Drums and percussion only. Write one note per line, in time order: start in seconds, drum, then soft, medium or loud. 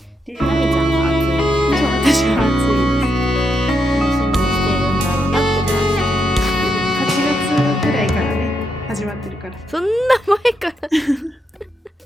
4.34 kick medium
4.34 closed hi-hat soft
5.01 closed hi-hat soft
5.68 closed hi-hat soft
6.37 kick medium
6.37 closed hi-hat soft
7.08 snare soft
7.58 high tom medium
7.83 mid tom medium
8.09 mid tom medium